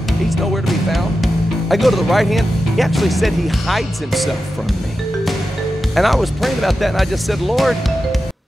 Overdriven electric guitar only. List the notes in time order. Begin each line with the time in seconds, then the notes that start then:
0.08 A2 E3
0.37 A2 E3
0.66 A2 F#3
0.94 A2 E3
1.24 A2 E3
1.51 A2 E3
1.80 A2 F#3
2.09 A2 E3
2.38 A2 E3
2.66 A2 E3
2.95 A2 F#3
3.24 A2 E3